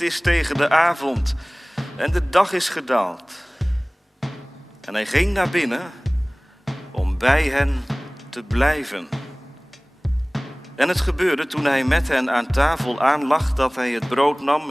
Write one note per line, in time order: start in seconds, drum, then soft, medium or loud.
0.24 kick medium
0.24 shaker medium
0.55 snare loud
0.55 clap medium
0.55 closed hi-hat medium
0.85 closed hi-hat medium
0.85 shaker medium
1.16 kick loud
1.16 closed hi-hat loud
1.47 shaker medium
1.78 snare loud
1.78 clap medium
1.78 closed hi-hat medium
1.95 snare soft
2.08 kick loud
2.08 shaker medium
3.61 kick loud
3.61 closed hi-hat loud
4.23 snare loud
4.23 clap medium
4.23 closed hi-hat medium
4.84 closed hi-hat medium
5.15 kick medium
5.45 snare loud
5.45 clap medium
5.45 closed hi-hat medium
5.75 closed hi-hat medium
6.06 kick loud
6.06 closed hi-hat loud
6.68 snare loud
6.68 clap medium
6.68 closed hi-hat medium
6.98 kick loud
7.28 kick loud
7.28 closed hi-hat medium
7.60 kick medium
7.90 snare loud
7.90 clap medium
7.90 closed hi-hat medium
8.19 closed hi-hat medium
8.51 kick loud
8.51 closed hi-hat loud
9.13 snare loud
9.13 clap medium
9.13 closed hi-hat medium
9.73 closed hi-hat medium
10.05 kick medium
10.35 snare loud
10.35 clap medium
10.35 closed hi-hat medium
10.64 closed hi-hat medium
10.96 kick loud
10.96 closed hi-hat loud
11.57 snare loud
11.57 clap medium
11.57 closed hi-hat medium
11.75 snare soft
11.88 kick medium
12.18 closed hi-hat medium
12.50 kick medium
12.80 snare loud
12.80 clap medium
12.80 closed hi-hat medium
13.09 closed hi-hat medium
13.40 kick loud
13.40 closed hi-hat loud
14.02 snare loud
14.02 clap medium
14.02 closed hi-hat medium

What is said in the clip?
is tegen de avond en de dag is gedaald. En hij ging naar binnen om bij hen te blijven. En het gebeurde toen hij met hen aan tafel aanlag dat hij het brood nam